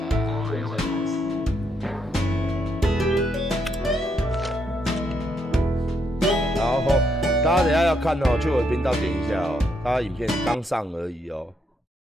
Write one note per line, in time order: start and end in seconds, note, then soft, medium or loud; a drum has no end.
0.00 2.79 A4 medium
0.00 0.42 E5 medium
0.08 0.67 A1 medium
0.08 1.40 A2 medium
0.08 2.77 E4 medium
0.08 2.78 A4 medium
0.08 kick loud
0.08 snare soft
0.12 2.79 E5 medium
0.45 snare soft
0.78 1.37 A1 medium
0.78 1.43 E3 medium
0.78 1.44 A3 medium
0.78 1.44 C#4 medium
0.78 1.44 E4 medium
0.78 snare loud
0.78 hi-hat pedal medium
1.12 snare soft
1.29 snare soft
1.46 2.04 G#1 medium
1.46 2.76 E2 medium
1.46 kick loud
1.46 snare soft
1.80 snare soft
2.14 2.72 F#1 medium
2.14 2.79 E3 medium
2.14 2.79 A3 medium
2.14 2.79 C#4 medium
2.14 2.80 E4 loud
2.14 snare loud
2.14 hi-hat pedal medium
2.48 snare soft
2.66 snare soft
2.80 3.94 E1 medium
2.80 4.11 E2 medium
2.80 5.49 E4 medium
2.80 5.50 G#4 medium
2.80 2.99 G#4 loud
2.80 3.04 A4 medium
2.80 kick loud
2.80 snare soft
2.84 5.51 B4 medium
2.84 8.23 B4 medium
2.84 8.23 E5 medium
3.00 3.16 G4 medium
3.00 8.22 G#4 medium
3.17 3.33 B4 medium
3.17 snare soft
3.34 3.50 C#5 medium
3.50 4.15 E3 medium
3.50 4.15 G#3 medium
3.50 4.15 B3 medium
3.50 4.16 E4 medium
3.50 3.83 E5 medium
3.50 snare loud
3.50 hi-hat pedal medium
3.85 5.84 E5 medium
3.85 snare soft
4.02 snare soft
4.18 5.30 B1 medium
4.18 5.48 B2 medium
4.18 kick loud
4.18 snare soft
4.52 snare soft
4.85 5.50 E3 medium
4.85 5.51 G#3 medium
4.85 5.51 B3 medium
4.85 5.51 E4 medium
4.85 snare loud
4.85 hi-hat pedal medium
5.20 snare soft
5.37 snare soft
5.51 6.66 E1 medium
5.51 6.83 E2 medium
5.51 7.19 E4 medium
5.51 7.20 G#4 medium
5.51 7.21 B4 medium
5.51 kick loud
5.51 snare soft
5.88 snare soft
6.21 6.86 E3 medium
6.21 6.86 G#3 medium
6.21 6.87 B3 medium
6.21 6.87 E4 medium
6.21 6.54 G#4 medium
6.21 6.55 E5 loud
6.21 snare loud
6.21 hi-hat pedal medium
6.55 6.87 G#4 medium
6.55 6.89 E5 medium
6.55 snare soft
6.72 snare soft
6.89 7.47 B1 medium
6.89 7.54 B2 medium
6.89 7.21 D5 medium
6.89 7.22 F#5 medium
6.89 kick medium
6.89 snare soft
7.22 8.21 E4 soft
7.22 8.25 G#4 soft
7.22 8.26 B4 medium
7.22 7.55 D5 medium
7.22 7.57 F#5 loud
7.22 snare soft
7.57 8.16 C#2 medium
7.57 8.22 C#3 medium
7.57 8.89 G#5 loud
7.57 snare loud
7.57 hi-hat pedal medium
7.91 snare soft
8.08 snare soft
8.23 9.37 D2 medium
8.23 8.90 D3 medium
8.23 10.55 E4 medium
8.23 8.45 G#4 medium
8.23 10.55 A4 medium
8.23 10.55 D5 medium
8.23 kick loud
8.23 snare soft
8.27 10.55 E5 medium
8.45 10.55 A4 medium
8.59 snare soft
8.91 9.57 D3 medium
8.91 9.58 A3 medium
8.91 9.58 D4 medium
8.91 9.58 E4 medium
8.91 snare loud
8.91 hi-hat pedal medium
9.27 snare soft
9.44 snare soft
9.60 10.55 A1 medium
9.60 10.55 A2 medium
9.60 kick loud
9.60 snare soft
9.95 snare soft
10.28 10.55 D3 medium
10.28 10.55 A3 medium
10.28 10.55 D4 medium
10.28 10.55 E4 loud
10.28 10.46 B5 loud
10.28 snare loud
10.28 hi-hat pedal medium
10.47 10.55 G#5 medium